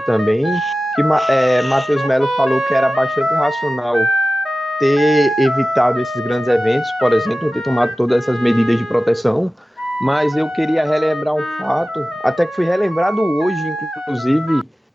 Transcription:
0.00 0.18 C#5 medium
0.19 0.30 D#5 medium
0.45 0.97 G#5 loud
0.95 1.48 E5 loud
1.47 1.95 D#5 medium
1.96 2.07 C#5 loud
2.21 2.45 B4 loud
2.47 2.96 C#5 loud
2.95 3.20 D#5 medium
3.20 3.46 E5 loud
3.44 3.77 A#5 loud
3.94 4.41 G5 loud
4.45 4.95 D#5 medium
4.97 5.47 G#5 loud
5.46 5.98 E5 loud
5.97 6.48 D#5 medium
6.49 7.02 F#5 loud
7.01 7.28 D#5 loud
7.27 7.52 C#5 medium
7.52 7.80 A#4 medium
7.80 7.93 G4 medium
8.09 9.20 G#4 medium
9.78 10.28 B5 medium
10.32 10.84 F#5 medium
10.85 11.10 E5 medium
11.10 11.22 D#5 medium
11.37 11.61 D#4 medium
11.63 11.89 F#5 medium
11.88 12.13 E5 medium
12.12 12.40 D#5 medium
12.38 12.89 C#5 medium
12.91 13.43 C#6 loud
13.41 13.95 G#5 loud
13.94 14.20 F#5 medium
14.18 14.45 E5 medium
14.47 14.61 E4 medium

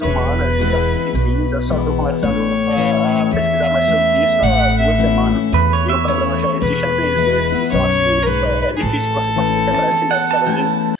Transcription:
0.03 0.93 E1 medium
0.03 1.09 E2 medium
0.03 1.64 B4 medium
0.59 1.11 E3 medium
0.59 1.12 G#3 medium
0.59 1.13 B3 medium
0.59 1.13 E4 medium
1.13 2.03 B1 medium
1.13 2.20 B2 medium
1.69 2.21 E3 medium
1.69 2.22 G#3 medium
1.69 2.22 B3 medium
1.69 2.22 E4 medium
2.23 3.13 A1 medium
2.23 3.29 A2 medium
2.23 3.29 C#5 medium
2.76 3.30 E3 medium
2.76 3.31 A3 medium
2.76 3.31 C#4 medium
2.76 3.31 E4 medium
3.31 4.38 E2 medium
3.31 4.22 E2 medium
3.31 4.45 E5 medium
3.87 4.40 E3 medium
3.87 4.41 A3 medium
3.87 4.41 C#4 medium
3.87 4.41 E4 medium
4.42 5.32 A1 medium
4.42 5.49 A2 medium
4.42 4.78 F#5 loud
4.79 5.49 E5 medium
4.98 5.31 E3 medium
4.98 5.32 A3 medium
4.98 5.32 C#4 medium
4.98 5.31 E4 medium
5.32 5.53 C#4 soft
5.32 5.52 E4 soft
5.52 6.42 E2 medium
5.52 6.58 E2 medium
5.52 5.71 B4 medium
5.73 5.89 C#5 medium
5.90 6.07 E5 medium
6.06 6.60 E3 medium
6.06 6.60 A3 medium
6.06 6.61 C#4 medium
6.06 6.61 E4 medium
6.06 6.51 C#5 medium
6.61 7.52 E1 medium
6.61 7.68 E2 medium
6.61 7.68 B4 loud
7.16 7.50 E3 medium
7.16 7.51 G#3 medium
7.16 7.51 B3 medium
7.16 7.51 E4 medium
7.52 7.73 B3 soft
7.52 7.72 E4 medium
7.72 8.62 B1 medium
7.72 8.25 F#2 medium
7.72 8.24 C#5 loud
8.23 8.28 A#4 medium
8.27 8.80 G#2 medium
8.27 8.61 B4 medium
8.62 8.69 B4 medium
8.77 9.87 A2 medium
8.77 8.82 G#4 medium
8.81 9.72 A1 medium
8.81 10.46 A4 medium
9.36 9.70 E3 medium
9.36 9.70 A3 medium
9.36 9.71 C#4 medium
9.36 9.70 E4 medium
9.71 9.91 C#4 soft
9.71 9.91 E4 medium
9.71 10.10 A5 medium
9.91 10.96 E2 medium
10.11 10.28 F#5 medium
10.31 10.45 A5 medium
10.46 10.96 E3 medium
10.46 10.96 A3 medium
10.46 10.96 C#4 medium
10.46 10.96 E4 medium
10.46 10.90 A5 medium

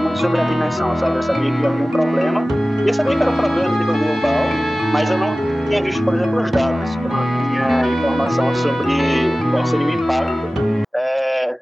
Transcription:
0.00 2.46 E3 medium
0.00 1.35 G#3 medium
0.00 2.46 B3 medium
0.00 0.13 D#4 medium
0.00 0.19 E4 loud
0.19 0.67 B2 medium
0.19 0.33 C#4 loud
0.19 0.42 E4 medium
0.34 0.74 D#4 medium
0.48 0.71 F#4 medium
0.48 frame drum medium
0.77 1.25 E2 loud
0.77 1.88 E4 medium
0.77 1.00 F#4 medium
1.06 1.29 E4 medium
1.33 1.82 B2 medium
1.33 1.93 C#4 loud
1.33 1.58 D#4 medium
1.64 1.87 E4 medium
1.92 2.40 E3 medium
1.92 2.51 B3 loud
1.92 2.15 E4 medium
2.21 2.44 F#4 medium
2.49 2.98 A2 loud
2.49 6.50 C#3 medium
2.49 6.49 A3 medium
2.49 4.53 C#4 loud
2.49 2.73 G#4 medium
2.49 6.50 G#5 medium
2.49 frame drum medium
2.78 3.01 G#4 medium
2.78 frame drum soft
3.07 3.55 E2 medium
3.07 3.30 E4 medium
3.07 3.61 E4 medium
3.36 3.59 E4 medium
3.64 4.13 A2 loud
3.64 3.87 F#4 medium
3.64 3.92 G#4 loud
3.64 frame drum soft
3.93 4.16 E4 medium
3.93 5.91 A4 loud
3.93 frame drum soft
4.22 4.70 E2 medium
4.22 4.45 C#4 medium
4.22 frame drum soft
4.51 4.74 D#4 medium
4.51 frame drum medium
4.79 5.28 A2 medium
4.79 5.38 D#4 loud
4.79 5.03 E4 medium
4.79 frame drum soft
5.08 5.32 F#4 medium
5.36 5.86 E2 medium
5.36 5.97 C#4 medium
5.36 5.61 G#4 medium
5.66 5.89 G#4 medium
5.95 6.43 A2 medium
5.95 6.25 B3 medium
5.95 6.18 E4 medium
5.95 frame drum soft
6.23 6.51 A3 medium
6.23 6.47 E4 medium
6.52 7.01 E2 loud
6.52 10.52 E3 medium
6.52 10.25 B3 medium
6.52 10.52 B3 medium
6.52 6.76 B3 medium
6.52 10.52 E4 medium
6.52 frame drum medium
6.82 7.05 A3 medium
7.10 7.59 B2 loud
7.10 7.34 B3 medium
7.10 7.64 G#4 loud
7.10 frame drum soft
7.40 7.62 C#4 medium
7.68 8.16 E2 medium
7.68 7.92 B3 medium
7.68 7.82 A4 loud
7.83 8.28 B4 loud
7.98 8.20 D#4 medium
8.26 8.74 B2 medium
8.26 8.49 E4 medium
8.26 8.42 G#4 loud
8.40 8.83 B4 loud
8.54 8.78 F#4 medium
8.54 frame drum medium
8.84 9.32 E2 loud
8.84 9.07 F#4 medium
8.84 8.97 G#4 medium
8.99 9.43 A4 loud
9.13 9.35 E4 medium
9.41 9.89 B2 medium
9.41 9.64 D#4 medium
9.41 9.59 G#4 medium
9.57 10.03 F#4 loud
9.70 9.93 E4 medium
9.99 10.47 E2 medium
9.99 10.22 E4 medium
9.99 10.43 E4 medium
10.28 10.51 F#4 medium
10.56 10.85 A2 loud
10.56 10.85 A2 medium
10.56 10.85 G#3 medium
10.56 10.85 C#4 loud
10.56 10.79 G#4 loud
10.56 frame drum medium

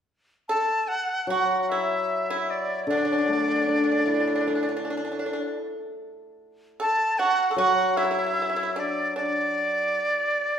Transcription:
0.48 1.26 A4 medium
0.48 0.89 A5 medium
0.88 1.28 F#5 medium
1.27 3.66 F#3 medium
1.27 1.67 F#4 medium
1.27 1.60 F#5 medium
1.62 1.71 F#5 medium
1.69 2.26 E4 medium
1.69 2.52 E5 medium
2.30 2.85 E4 medium
2.50 2.88 D5 medium
2.87 5.23 D3 medium
2.87 2.96 D4 medium
2.87 5.58 D5 medium
2.97 3.03 D4 soft
3.05 3.11 D4 soft
3.12 3.17 D4 soft
3.18 3.24 D4 soft
3.26 4.85 A3 soft
3.26 3.32 D4 soft
3.33 3.39 D4 soft
3.40 3.47 D4 soft
3.48 3.54 D4 soft
3.56 3.60 D4 soft
3.62 3.68 D4 soft
3.67 5.23 D4 soft
3.67 3.75 D4 soft
3.76 3.83 D4 soft
3.84 3.90 D4 soft
3.92 3.97 D4 soft
3.99 4.04 D4 soft
4.06 4.12 D4 soft
4.06 5.62 E4 soft
4.14 4.19 D4 soft
4.21 4.26 D4 soft
4.27 4.34 D4 soft
4.35 4.39 D4 soft
4.41 4.46 D4 soft
4.47 4.54 D4 soft
4.47 6.02 A4 soft
4.55 4.61 D4 soft
4.63 4.68 D4 soft
4.69 4.75 D4 soft
4.77 4.84 D4 soft
4.85 4.89 D4 soft
4.90 4.96 D4 soft
4.97 5.04 D4 soft
5.05 5.10 D4 soft
5.12 5.18 D4 soft
5.19 5.25 D4 soft
5.26 5.32 D4 soft
5.33 5.40 D4 soft
6.80 7.17 A4 medium
6.80 7.20 A5 medium
7.18 7.50 F#4 medium
7.18 7.58 F#5 medium
7.51 7.58 A4 medium
7.56 9.94 F#3 medium
7.56 7.95 F#4 medium
7.56 7.98 F#5 medium
7.97 8.03 E4 medium
7.97 8.76 E5 medium
8.04 8.10 E4 soft
8.11 8.17 E4 soft
8.18 8.25 E4 soft
8.26 8.32 E4 soft
8.33 8.41 E4 soft
8.42 8.48 E4 medium
8.49 8.55 E4 soft
8.56 8.62 E4 medium
8.63 8.70 E4 soft
8.76 9.13 D4 medium
8.76 9.14 D5 medium
9.16 10.59 D4 medium
9.16 10.59 D5 medium

